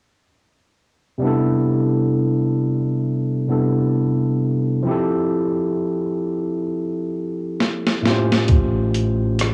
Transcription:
1.18 tine electric piano C3 G3 B3
1.23 tine electric piano D4 E4 A4
3.48 tine electric piano C3 G3 B3 D4 E4
3.52 tine electric piano A4
4.83 tine electric piano F3 C4
4.87 tine electric piano E4 G4
4.91 tine electric piano A4
7.60 snare
7.87 snare
8.02 tine electric piano A2 A3 C4, snare
8.07 tine electric piano F4 G4 C5
8.11 tine electric piano C#4
8.32 snare
8.48 fretless electric bass A1, kick, closed hi-hat
8.95 closed hi-hat
9.39 cross-stick, closed hi-hat

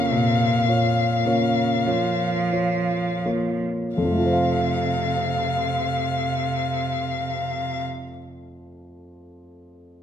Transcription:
Already playing: cello C#3, grand piano A#3 F4 C#5, violin F5
0.10 grand piano A#2, cello C3
0.66 cello A#2, grand piano F4 C#5
1.24 cello C#3, grand piano A#3 F4 C#5
1.86 cello F3, grand piano A#3 F4 C#5
2.52 grand piano F4 C#5
3.25 grand piano A#3 F4 C#5
3.96 grand piano F2, cello C3, violin F5
4.04 grand piano F3
4.11 grand piano A3
4.18 grand piano F4
4.26 grand piano C5
4.33 grand piano F5

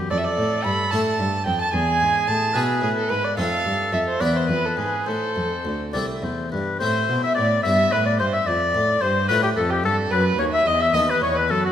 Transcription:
0.10 harpsichord F2, cello F2, oboe A4, violin D5
0.17 violin E5
0.24 violin D5
0.38 harpsichord A2, cello A2
0.64 harpsichord G2, cello G2, violin B5
0.91 cello A2, harpsichord A2 A3 D4 A4, violin A5
1.19 harpsichord G2, cello G2
1.46 harpsichord F2, cello F2, violin G5
1.61 violin A5
1.73 harpsichord E2, cello E2, oboe G#4, violin G#5
2.00 harpsichord G#2, cello G#2
2.28 harpsichord A2, cello A2, violin A5
2.53 harpsichord B2 B3 E4 G#4, cello B2, violin G#4, oboe B4
2.81 harpsichord A2, cello A2, violin G#4
2.97 violin A4
3.10 harpsichord G#2, cello G#2, violin B4
3.24 violin D5
3.37 harpsichord F2 A3 C4 A4, cello F2, oboe A4, violin F5
3.65 harpsichord G2, cello G2
3.93 cello F2, harpsichord F2, violin E5
4.08 violin C5
4.21 cello E2, harpsichord E2 B3 D4 E4, oboe B4, violin D5
4.36 violin C5
4.49 cello F2, harpsichord F2, violin B4
4.65 violin A4
4.77 harpsichord G#2, cello G#2, violin G#4
5.06 harpsichord A2, cello A2, violin A4, oboe C5
5.36 harpsichord F2, cello F2
5.65 harpsichord D2, cello D2
5.93 harpsichord C2 A3 C4 E4, cello C2, oboe D5
6.22 harpsichord E2, cello E2, oboe C5
6.51 harpsichord G2, cello G2, oboe B4
6.79 harpsichord A2 A3 C4 E4, cello A2, oboe C5, violin C5
7.09 harpsichord B2, cello B2
7.23 violin E5, oboe E5
7.35 harpsichord A2, cello A2, oboe D5, violin D5
7.63 cello G2, harpsichord G2 B3 E4, oboe E5, violin E5
7.92 cello A2, harpsichord A2, oboe B4, violin B4
8.05 violin D5, oboe D5
8.19 cello G2, harpsichord G2, violin C5, oboe C5
8.33 violin E5, oboe E5
8.46 cello F2, harpsichord F2, oboe D5, violin D5
8.74 cello A2, harpsichord A2
9.01 cello G2, harpsichord G2, violin C5, oboe C5
9.28 cello A2, harpsichord A2 A3 D4 F4, violin B4, oboe B4
9.42 violin G4, oboe G4
9.56 cello F2, harpsichord F2, violin A4, oboe A4
9.70 violin G4, oboe G4
9.84 harpsichord G2, cello G2, violin A4, oboe A4
10.10 cello F#2, harpsichord F#2, violin B4, oboe B4
10.38 cello D#2, harpsichord D#2, violin C#5, oboe C#5
10.52 violin E5, oboe E5
10.66 harpsichord E2, cello E2, violin D#5, oboe D#5
10.80 violin E5, oboe E5
10.93 cello D#2, harpsichord D#2 B3 D#4 A4, violin D#5, oboe D#5
11.08 violin B4, oboe B4
11.22 harpsichord E2, cello E2, violin C#5, oboe C#5
11.35 violin B4, oboe B4
11.49 harpsichord F#2, cello F#2, violin A4, oboe A4
11.64 violin F#4, oboe F#4

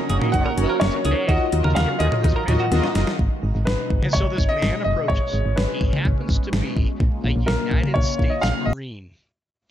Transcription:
Already playing: analog synth pad C#3 A#3 F#4, grand piano D#5
0.09 fm bass F#1, analog polysynth C#4 F#4 A#4 C#5, synth arpeggio sound D#4, clean electric guitar G#4, closed hi-hat
0.22 synth arpeggio sound F4, mid tom
0.32 fm bass F#1, analog polysynth C#4 F#4 A#4 C#5, synth arpeggio sound D#4, grand piano F#5, kick, closed hi-hat
0.45 synth arpeggio sound D#4, clean electric guitar A#4
0.57 fm bass F#1, analog polysynth C#4 F#4 A#4 C#5, synth arpeggio sound C#4, closed hi-hat
0.70 clean electric guitar A#4
0.80 fm bass F#1, synth arpeggio sound B3, analog polysynth C#4 F#4 A#4 C#5, grand piano C#5, snare, closed hi-hat
0.93 synth arpeggio sound C#4
1.05 fm bass C#2, analog polysynth C#4 F#4 A#4 C#5, synth arpeggio sound D#4, clean electric guitar G#4, closed hi-hat
1.27 fm bass D#2, analog synth pad D#3 F#3 F4, synth arpeggio sound D#4, analog polysynth F4 F#4 A#4 D#5, clean electric guitar F#4, grand piano D#5, kick, closed hi-hat
1.52 fm bass D#2, synth arpeggio sound D#4, analog polysynth F4 F#4 A#4 D#5, closed hi-hat
1.64 fm bass D#2, clean electric guitar A#4, mid tom
1.75 fm bass D#2, synth arpeggio sound B3, analog polysynth F4 F#4 A#4 F5, clean electric guitar A#4, grand piano F5, snare, closed hi-hat
1.88 synth arpeggio sound C#4
1.99 fm bass D#2, synth arpeggio sound D#4, analog polysynth F4 F#4 A#4 C#5, clean electric guitar G#4, grand piano D#5, closed hi-hat
2.12 synth arpeggio sound F4, mid tom
2.24 fm bass D#2, synth arpeggio sound D#4, analog polysynth F4 F#4 A#4 D#5, kick, closed hi-hat
2.36 synth arpeggio sound D#4, clean electric guitar A#4
2.48 fm bass D#2, synth arpeggio sound C#4, analog polysynth F4 F#4 A#4 D#5, closed hi-hat, mid tom
2.60 clean electric guitar F#4
2.72 fm bass D#2, synth arpeggio sound B3, analog polysynth F4 F#4 A#4 D#5, snare, closed hi-hat
2.83 synth arpeggio sound C#4, snare
2.95 fm bass F#1, synth arpeggio sound D#4, analog polysynth F4 F#4 A#4 D#5, snare, closed hi-hat
3.07 snare
3.19 fm bass G#1, analog synth pad B2 G#3 D#4, kick
3.43 fm bass G#1
3.55 fm bass G#1
3.65 fm bass G#1, grand piano B4, snare
3.90 fm bass G#1, kick
4.03 mid tom
4.13 fm bass G#1, grand piano C#5, kick
4.38 fm bass G#1, kick
4.49 grand piano D#5
4.62 fm bass G#1, snare
4.84 fm bass F#1, grand piano D#5
5.08 fm bass G#1, analog synth pad C#4, grand piano C#5, kick
5.34 fm bass G#1
5.45 fm bass G#1
5.56 fm bass G#1, grand piano B4, snare
5.81 fm bass G#1, kick
5.93 mid tom
6.05 fm bass G#1, kick
6.29 fm bass G#1, kick
6.53 fm bass G#1, snare
6.77 fm bass G#1, kick
7.00 fm bass A#1, analog synth pad C#3 A#3 F4, kick
7.24 fm bass A#1
7.36 fm bass A#1
7.46 fm bass A#1, grand piano A#4, snare
7.71 fm bass A#1, kick
7.83 mid tom
7.94 fm bass A#1, grand piano C#5, kick
8.19 fm bass A#1, kick
8.30 grand piano D#5
8.41 fm bass A#1, grand piano F5, snare
8.65 fm bass G#1, grand piano D#5

